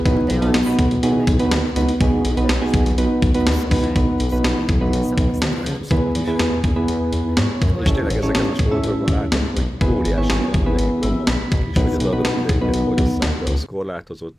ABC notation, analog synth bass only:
X:1
M:4/4
L:1/16
Q:1/4=123
K:Bmix
V:1 name="Analog synth bass" clef=bass
B,,, z B,,, B,,, B,,, z B,,, B,,, B,,, z B,,, z D,, z C,, z | B,,, z B,,, B,,, B,,, z B,,, B,,, B,,, z B,,, z D,, z C,, z | B,,, z B,,, B,,, B,,, z B,,, B,,, B,,, z B,,, z D,, z C,, z | E,, z E,, E,, E,, z E,, E,, E,, z E,, z G,, z F,, z |
A,,, z A,,, A,,, A,,, z A,,, A,,, A,,, z A,,, z C,, z B,,, z | G,,, z G,,, G,,, G,,, z G,,, G,,, G,,, z G,,, z B,,, z A,,, z | B,,, z B,,, B,,, B,,, z B,,, B,,, B,,, z B,,, z D,, z C,, z |]